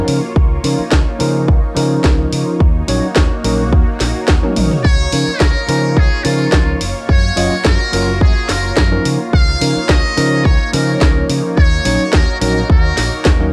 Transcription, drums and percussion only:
0.08 open hi-hat medium
0.36 kick loud
0.64 open hi-hat medium
0.91 kick medium
0.91 snare loud
1.20 open hi-hat medium
1.48 kick loud
1.76 open hi-hat medium
2.04 kick medium
2.04 snare loud
2.33 open hi-hat medium
2.60 kick loud
2.88 open hi-hat loud
3.16 kick medium
3.16 snare loud
3.44 open hi-hat medium
3.73 kick loud
4.00 snare medium
4.00 open hi-hat medium
4.28 kick medium
4.28 snare loud
4.43 high tom soft
4.56 open hi-hat medium
4.56 mid tom medium
4.71 mid tom medium
4.85 kick loud
5.12 open hi-hat loud
5.40 kick loud
5.40 snare loud
5.69 open hi-hat loud
5.97 kick loud
6.25 open hi-hat medium
6.52 kick loud
6.52 snare loud
6.81 open hi-hat loud
7.09 kick loud
7.37 open hi-hat loud
7.65 kick loud
7.65 snare loud
7.93 open hi-hat loud
8.21 kick loud
8.49 snare medium
8.49 open hi-hat loud
8.77 kick loud
8.77 snare loud
9.05 open hi-hat loud
9.33 kick loud
9.61 open hi-hat loud
9.89 kick loud
9.89 snare loud
10.18 open hi-hat loud
10.45 kick loud
10.73 open hi-hat loud
11.01 kick loud
11.01 snare loud
11.30 open hi-hat loud
11.57 kick loud
11.85 open hi-hat loud
12.13 kick loud
12.13 snare loud
12.41 open hi-hat loud
12.70 kick loud
12.97 snare medium
12.97 open hi-hat loud
13.25 kick loud
13.25 snare loud

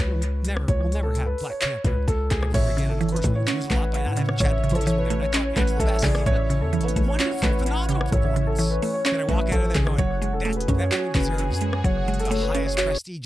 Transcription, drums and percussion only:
0.22 closed hi-hat medium
0.45 closed hi-hat medium
0.57 cross-stick loud
0.68 kick loud
0.68 closed hi-hat medium
0.92 closed hi-hat medium
1.15 closed hi-hat medium
1.38 open hi-hat medium
1.61 clap loud
1.61 closed hi-hat medium
1.84 kick medium
1.84 closed hi-hat medium
2.08 kick medium
2.08 closed hi-hat medium
2.31 kick medium
2.31 clap medium
2.31 closed hi-hat medium
2.43 cross-stick loud
2.54 kick loud
2.54 closed hi-hat medium
2.54 crash loud
2.78 closed hi-hat medium
3.01 closed hi-hat soft
3.09 closed hi-hat medium
3.16 closed hi-hat medium
3.24 kick medium
3.24 closed hi-hat medium
3.47 clap loud
3.47 closed hi-hat medium
3.71 kick loud
3.71 clap loud
3.71 closed hi-hat medium
3.94 closed hi-hat medium
4.17 closed hi-hat medium
4.29 cross-stick loud
4.40 kick loud
4.40 closed hi-hat medium
4.64 closed hi-hat soft
4.69 closed hi-hat soft
4.75 closed hi-hat medium
4.81 closed hi-hat medium
4.87 closed hi-hat medium
5.10 closed hi-hat medium
5.33 clap loud
5.33 closed hi-hat medium
5.57 kick loud
5.57 clap medium
5.57 closed hi-hat medium
5.80 kick medium
5.80 closed hi-hat medium
6.03 kick medium
6.03 clap medium
6.03 open hi-hat medium
6.15 cross-stick loud
6.26 kick loud
6.26 closed hi-hat medium
6.50 closed hi-hat medium
6.73 closed hi-hat soft
6.81 closed hi-hat medium
6.88 closed hi-hat medium
6.96 kick medium
6.96 closed hi-hat medium
7.19 clap loud
7.19 closed hi-hat medium
7.43 kick medium
7.43 clap loud
7.43 closed hi-hat medium
7.66 closed hi-hat medium
7.89 closed hi-hat medium
8.01 cross-stick loud
8.12 kick loud
8.12 closed hi-hat medium
8.36 closed hi-hat medium
8.59 closed hi-hat medium
8.82 open hi-hat medium
9.05 clap loud
9.05 closed hi-hat medium
9.29 kick loud
9.29 closed hi-hat medium
9.52 kick loud
9.52 closed hi-hat medium
9.75 kick medium
9.75 clap medium
9.75 closed hi-hat medium
9.87 cross-stick loud
9.98 kick loud
9.98 closed hi-hat medium
10.22 closed hi-hat medium
10.45 closed hi-hat soft
10.53 closed hi-hat medium
10.61 closed hi-hat medium
10.68 kick medium
10.68 closed hi-hat medium
10.92 clap loud
10.92 closed hi-hat medium
11.15 kick loud
11.15 clap loud
11.15 closed hi-hat medium
11.38 closed hi-hat medium
11.61 closed hi-hat medium
11.73 cross-stick loud
11.85 kick loud
11.85 closed hi-hat medium
12.08 closed hi-hat soft
12.14 closed hi-hat medium
12.19 closed hi-hat medium
12.25 closed hi-hat medium
12.31 closed hi-hat medium
12.55 closed hi-hat medium
12.78 clap loud
12.78 closed hi-hat medium

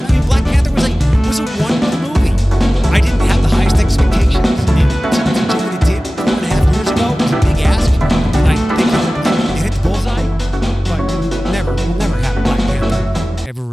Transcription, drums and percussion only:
0.09 kick medium
0.09 closed hi-hat medium
0.22 closed hi-hat soft
0.31 kick medium
0.31 closed hi-hat medium
0.31 closed hi-hat soft
0.31 high bongo medium
0.45 snare soft
0.45 closed hi-hat soft
0.54 kick loud
0.54 closed hi-hat medium
0.68 closed hi-hat soft
0.77 snare loud
0.77 closed hi-hat soft
0.77 closed hi-hat medium
0.77 high bongo soft
0.91 closed hi-hat soft
1.01 closed hi-hat medium
1.13 kick medium
1.13 closed hi-hat soft
1.13 high bongo medium
1.13 high conga medium
1.24 closed hi-hat medium
1.24 closed hi-hat soft
1.37 closed hi-hat soft
1.47 closed hi-hat medium
1.47 open hi-hat medium
1.59 closed hi-hat soft
1.59 high bongo soft
1.59 high conga medium
1.69 snare loud
1.69 closed hi-hat medium
1.69 closed hi-hat soft
1.82 snare loud
1.82 closed hi-hat medium
1.82 closed hi-hat soft
1.92 closed hi-hat medium
1.92 high bongo medium
2.05 closed hi-hat soft
2.15 kick loud
2.15 closed hi-hat soft
2.15 closed hi-hat medium
2.28 closed hi-hat soft
2.38 closed hi-hat medium
2.51 closed hi-hat soft
2.51 high bongo soft
2.61 snare loud
2.61 closed hi-hat soft
2.61 closed hi-hat medium
2.74 snare soft
2.74 closed hi-hat soft
2.84 closed hi-hat medium
2.84 high bongo medium
2.97 kick medium
2.97 closed hi-hat soft
2.97 high conga medium
3.06 closed hi-hat soft
3.06 closed hi-hat medium
3.20 closed hi-hat soft
3.29 snare medium
3.29 closed hi-hat medium
3.29 high bongo soft
3.29 low conga medium
3.43 closed hi-hat soft
3.43 high conga medium
3.52 snare loud
3.52 closed hi-hat medium
3.52 closed hi-hat soft
3.66 closed hi-hat soft
3.66 high bongo medium
3.75 kick medium
3.75 closed hi-hat medium
3.88 closed hi-hat soft
3.98 kick loud
3.98 closed hi-hat soft
3.98 closed hi-hat medium
4.11 snare soft
4.11 closed hi-hat soft
4.11 high bongo medium
4.21 kick medium
4.21 closed hi-hat medium
4.35 closed hi-hat soft
4.44 snare loud
4.44 closed hi-hat medium
4.44 closed hi-hat soft
4.44 high bongo medium
4.58 closed hi-hat soft
4.58 low conga medium
4.67 closed hi-hat medium
4.80 kick medium
4.80 closed hi-hat soft
4.80 high conga medium
4.90 closed hi-hat medium
4.90 closed hi-hat soft
4.90 high bongo soft
5.03 closed hi-hat soft
5.12 snare loud
5.12 closed hi-hat medium
5.25 snare loud
5.25 closed hi-hat medium
5.25 closed hi-hat soft
5.25 high bongo medium
5.25 high conga medium
5.36 snare loud
5.36 closed hi-hat medium
5.36 closed hi-hat soft
5.49 snare soft
5.49 closed hi-hat soft
5.59 closed hi-hat medium
5.72 closed hi-hat soft
5.72 high bongo soft
5.81 kick loud
5.81 closed hi-hat medium
5.81 closed hi-hat soft
5.95 closed hi-hat soft
6.05 closed hi-hat medium
6.05 high bongo medium
6.17 closed hi-hat soft
6.27 snare loud
6.27 closed hi-hat medium
6.27 closed hi-hat soft
6.41 snare soft
6.41 closed hi-hat soft
6.50 closed hi-hat medium
6.50 high bongo soft
6.63 kick loud
6.63 closed hi-hat soft
6.63 high conga medium
6.73 closed hi-hat medium
6.73 closed hi-hat soft
6.87 closed hi-hat soft
6.87 high bongo medium
6.96 snare medium
6.96 closed hi-hat medium
6.96 low conga medium
7.09 closed hi-hat soft
7.09 high conga medium
7.19 snare loud
7.19 closed hi-hat medium
7.19 closed hi-hat soft
7.32 closed hi-hat soft
7.32 high bongo medium
7.42 kick medium
7.42 closed hi-hat medium
7.55 closed hi-hat soft
7.65 kick loud
7.65 closed hi-hat soft
7.65 closed hi-hat medium
7.65 high bongo medium
7.78 snare soft
7.78 closed hi-hat soft
7.87 kick medium
7.87 closed hi-hat medium
8.01 closed hi-hat soft
8.01 high conga medium
8.10 snare loud
8.10 closed hi-hat medium
8.10 closed hi-hat soft
8.10 high bongo medium
8.24 closed hi-hat soft
8.24 low conga loud
8.33 closed hi-hat medium
8.46 kick medium
8.46 closed hi-hat soft
8.46 high bongo medium
8.46 high conga medium
8.56 closed hi-hat medium
8.56 closed hi-hat soft
8.69 closed hi-hat soft
8.78 snare medium
8.78 closed hi-hat medium
8.86 snare medium
8.86 closed hi-hat medium
8.92 snare medium
8.92 closed hi-hat medium
8.92 closed hi-hat soft
8.92 high bongo medium
8.92 high conga medium
8.97 snare medium
8.97 closed hi-hat medium
9.02 closed hi-hat soft
9.02 closed hi-hat medium
9.15 closed hi-hat soft
9.15 high conga medium
9.25 snare medium
9.25 closed hi-hat medium
9.25 high bongo medium
9.32 snare medium
9.32 closed hi-hat medium
9.38 snare medium
9.38 closed hi-hat soft
9.38 closed hi-hat medium
9.43 snare medium
9.43 closed hi-hat medium
9.48 closed hi-hat medium
9.72 closed hi-hat medium
9.84 closed hi-hat soft
9.94 closed hi-hat medium
10.07 snare soft
10.17 closed hi-hat medium
10.39 closed hi-hat medium
10.53 closed hi-hat soft
10.62 snare medium
10.62 closed hi-hat medium
10.85 closed hi-hat medium
11.09 closed hi-hat medium
11.22 closed hi-hat soft
11.31 closed hi-hat medium
11.45 snare soft
11.54 closed hi-hat medium
11.77 closed hi-hat medium
12.00 closed hi-hat medium
12.23 closed hi-hat medium
12.45 snare medium
12.45 closed hi-hat medium
12.58 snare medium
12.58 closed hi-hat medium
12.68 closed hi-hat medium
12.82 snare soft
12.92 closed hi-hat medium
13.15 closed hi-hat medium
13.37 closed hi-hat medium

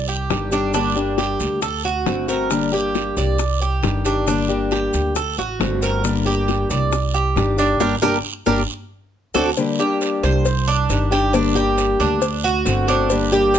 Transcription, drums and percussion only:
0.08 maracas soft
0.30 high bongo medium
0.30 low bongo medium
0.30 short guiro medium
0.30 maracas soft
0.52 short guiro medium
0.52 maracas medium
0.74 high bongo medium
0.74 long guiro medium
0.74 maracas medium
0.96 high bongo soft
0.96 maracas soft
1.18 high bongo medium
1.18 short guiro medium
1.18 maracas soft
1.40 high bongo soft
1.40 short guiro medium
1.40 maracas medium
1.62 high bongo medium
1.62 long guiro medium
1.62 maracas medium
1.84 high bongo soft
1.84 maracas soft
2.06 high bongo medium
2.06 low bongo medium
2.06 short guiro medium
2.06 maracas soft
2.28 short guiro medium
2.28 maracas medium
2.50 high bongo medium
2.50 long guiro medium
2.50 maracas medium
2.73 maracas soft
2.95 high bongo medium
2.95 short guiro medium
2.95 maracas soft
3.17 short guiro medium
3.17 maracas medium
3.38 high bongo medium
3.38 long guiro medium
3.38 maracas medium
3.61 maracas soft
3.83 high bongo medium
3.83 low bongo medium
3.83 short guiro medium
3.83 maracas soft
4.04 short guiro medium
4.04 maracas medium
4.27 high bongo medium
4.27 long guiro medium
4.27 maracas medium
4.50 high bongo soft
4.50 maracas soft
4.71 high bongo medium
4.71 short guiro medium
4.71 maracas soft
4.93 high bongo soft
4.93 short guiro medium
4.93 maracas medium
5.16 high bongo medium
5.16 long guiro medium
5.16 maracas medium
5.38 high bongo soft
5.38 maracas soft
5.60 high bongo medium
5.60 low bongo medium
5.60 short guiro medium
5.60 maracas soft
5.82 short guiro medium
5.82 maracas medium
6.04 high bongo medium
6.04 long guiro medium
6.04 maracas medium
6.26 maracas soft
6.48 high bongo medium
6.48 short guiro medium
6.48 maracas soft
6.70 short guiro medium
6.70 maracas medium
6.92 high bongo medium
6.92 long guiro medium
6.92 maracas medium
7.14 maracas soft
7.36 high bongo medium
7.36 low bongo medium
7.36 short guiro medium
7.36 maracas soft
7.58 short guiro medium
7.58 maracas medium
7.80 high bongo loud
7.80 long guiro medium
7.80 maracas medium
8.02 high bongo loud
8.02 long guiro loud
8.02 maracas medium
8.46 high bongo loud
8.46 long guiro medium
8.46 maracas medium
9.35 high bongo loud
9.35 long guiro loud
9.35 maracas medium
9.57 cowbell loud
9.57 long guiro medium
9.57 maracas medium
9.79 maracas soft
10.01 cowbell medium
10.01 short guiro medium
10.01 maracas medium
10.23 cowbell medium
10.23 short guiro medium
10.23 maracas soft
10.45 cowbell loud
10.45 long guiro medium
10.45 maracas medium
10.68 maracas soft
10.90 cowbell medium
10.90 short guiro medium
10.90 maracas medium
11.12 cowbell medium
11.12 short guiro medium
11.12 maracas soft
11.33 cowbell loud
11.33 long guiro medium
11.33 maracas medium
11.56 maracas soft
11.78 cowbell medium
11.78 short guiro medium
11.78 maracas medium
12.00 short guiro medium
12.00 maracas soft
12.22 cowbell loud
12.22 long guiro medium
12.22 maracas medium
12.44 maracas soft
12.65 cowbell medium
12.65 short guiro medium
12.65 maracas medium
12.88 cowbell medium
12.88 short guiro medium
12.88 maracas soft
13.10 cowbell loud
13.10 long guiro medium
13.10 maracas medium
13.32 maracas soft
13.54 cowbell medium
13.54 short guiro medium
13.54 maracas medium

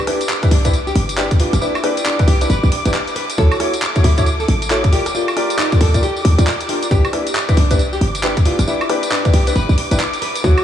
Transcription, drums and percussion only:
0.07 cross-stick medium
0.07 open hi-hat loud
0.21 closed hi-hat medium
0.21 tambourine medium
0.29 clap loud
0.29 tambourine soft
0.43 kick loud
0.43 cross-stick soft
0.43 closed hi-hat soft
0.43 tambourine soft
0.51 open hi-hat loud
0.65 kick medium
0.65 closed hi-hat medium
0.65 tambourine medium
0.73 closed hi-hat soft
0.73 tambourine medium
0.87 tambourine soft
0.95 open hi-hat loud
1.09 closed hi-hat medium
1.09 tambourine medium
1.18 clap loud
1.18 tambourine medium
1.31 kick loud
1.31 closed hi-hat medium
1.31 tambourine soft
1.40 open hi-hat loud
1.53 cross-stick medium
1.53 closed hi-hat medium
1.53 tambourine medium
1.62 tambourine soft
1.75 tambourine soft
1.75 high woodblock medium
1.84 cross-stick medium
1.84 open hi-hat loud
1.97 closed hi-hat medium
1.97 tambourine medium
2.06 clap loud
2.06 tambourine medium
2.19 kick loud
2.19 cross-stick soft
2.19 closed hi-hat soft
2.19 tambourine soft
2.28 open hi-hat loud
2.41 closed hi-hat medium
2.41 tambourine medium
2.50 closed hi-hat soft
2.50 tambourine soft
2.63 tambourine soft
2.72 open hi-hat loud
2.85 closed hi-hat medium
2.85 tambourine medium
2.94 clap loud
2.94 tambourine medium
3.08 closed hi-hat medium
3.08 tambourine soft
3.16 open hi-hat loud
3.30 closed hi-hat medium
3.30 tambourine medium
3.38 kick loud
3.38 tambourine medium
3.52 tambourine soft
3.52 high woodblock medium
3.60 cross-stick medium
3.60 open hi-hat loud
3.74 closed hi-hat medium
3.74 tambourine medium
3.82 clap loud
3.82 tambourine medium
3.96 kick loud
3.96 cross-stick soft
3.96 closed hi-hat soft
3.96 tambourine soft
4.04 open hi-hat loud
4.18 kick medium
4.18 closed hi-hat medium
4.18 tambourine medium
4.26 closed hi-hat soft
4.26 tambourine medium
4.40 tambourine soft
4.48 open hi-hat loud
4.62 closed hi-hat medium
4.62 tambourine medium
4.70 clap loud
4.70 tambourine medium
4.84 kick loud
4.84 closed hi-hat soft
4.84 tambourine soft
4.93 open hi-hat loud
5.06 cross-stick medium
5.06 closed hi-hat medium
5.06 tambourine medium
5.15 tambourine medium
5.28 tambourine soft
5.28 high woodblock medium
5.37 cross-stick medium
5.37 open hi-hat loud
5.50 closed hi-hat medium
5.50 tambourine medium
5.59 clap loud
5.59 tambourine medium
5.72 kick loud
5.72 cross-stick soft
5.72 closed hi-hat soft
5.72 tambourine soft
5.81 open hi-hat loud
5.94 kick medium
5.94 closed hi-hat medium
5.94 tambourine medium
6.03 closed hi-hat soft
6.03 tambourine medium
6.16 tambourine soft
6.25 open hi-hat loud
6.39 closed hi-hat medium
6.39 tambourine medium
6.47 clap loud
6.47 tambourine medium
6.60 closed hi-hat soft
6.60 tambourine soft
6.69 open hi-hat loud
6.83 closed hi-hat medium
6.83 tambourine medium
6.91 kick loud
6.91 tambourine medium
7.05 tambourine soft
7.05 high woodblock medium
7.13 cross-stick medium
7.13 open hi-hat loud
7.27 closed hi-hat medium
7.27 tambourine medium
7.35 clap loud
7.35 tambourine medium
7.49 kick loud
7.49 cross-stick soft
7.49 closed hi-hat soft
7.49 tambourine soft
7.57 open hi-hat loud
7.71 kick medium
7.71 closed hi-hat medium
7.71 tambourine medium
7.79 closed hi-hat soft
7.79 tambourine medium
7.93 tambourine soft
8.01 open hi-hat loud
8.15 closed hi-hat medium
8.15 tambourine medium
8.23 clap loud
8.37 kick loud
8.37 closed hi-hat medium
8.37 tambourine soft
8.45 open hi-hat loud
8.59 cross-stick medium
8.59 closed hi-hat medium
8.59 tambourine medium
8.67 tambourine medium
8.81 tambourine soft
8.81 high woodblock medium
8.89 cross-stick medium
8.89 open hi-hat loud
9.03 closed hi-hat medium
9.03 tambourine medium
9.12 clap loud
9.12 tambourine medium
9.25 kick loud
9.25 cross-stick soft
9.25 closed hi-hat soft
9.25 tambourine soft
9.34 open hi-hat loud
9.47 closed hi-hat medium
9.47 tambourine medium
9.56 closed hi-hat soft
9.56 tambourine medium
9.69 tambourine soft
9.78 open hi-hat loud
9.91 closed hi-hat medium
9.91 tambourine medium
10.00 clap loud
10.00 tambourine medium
10.13 closed hi-hat medium
10.13 tambourine soft
10.22 open hi-hat loud
10.35 closed hi-hat medium
10.35 tambourine medium
10.44 kick loud
10.44 tambourine medium
10.58 tambourine soft
10.58 high woodblock medium

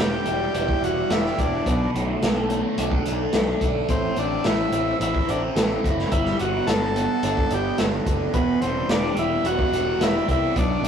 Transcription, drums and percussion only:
0.26 closed hi-hat medium
0.54 closed hi-hat medium
0.68 kick medium
0.84 closed hi-hat medium
1.10 snare loud
1.10 closed hi-hat medium
1.26 snare soft
1.38 kick medium
1.38 closed hi-hat medium
1.66 kick medium
1.66 closed hi-hat medium
1.96 closed hi-hat medium
2.23 snare loud
2.23 closed hi-hat medium
2.50 closed hi-hat medium
2.78 closed hi-hat medium
2.92 kick medium
3.06 closed hi-hat medium
3.33 snare medium
3.33 closed hi-hat medium
3.61 kick medium
3.61 closed hi-hat medium
3.89 kick medium
3.89 closed hi-hat medium
4.16 closed hi-hat medium
4.44 snare medium
4.44 closed hi-hat medium
4.72 closed hi-hat medium
5.01 closed hi-hat medium
5.15 kick medium
5.29 closed hi-hat medium
5.56 snare loud
5.56 closed hi-hat medium
5.84 kick medium
5.84 closed hi-hat medium
5.99 snare soft
6.12 kick loud
6.12 closed hi-hat medium
6.26 snare soft
6.39 closed hi-hat medium
6.67 snare loud
6.67 closed hi-hat medium
6.96 closed hi-hat medium
7.23 closed hi-hat medium
7.37 kick medium
7.50 closed hi-hat medium
7.78 snare loud
7.78 closed hi-hat medium
8.06 kick medium
8.06 closed hi-hat medium
8.34 kick loud
8.34 closed hi-hat medium
8.62 closed hi-hat medium
8.89 snare loud
8.89 closed hi-hat medium
9.17 closed hi-hat medium
9.45 closed hi-hat medium
9.59 kick medium
9.73 closed hi-hat medium
10.01 snare loud
10.01 closed hi-hat medium
10.28 kick medium
10.28 closed hi-hat medium
10.56 kick loud
10.56 closed hi-hat medium
10.84 closed hi-hat medium

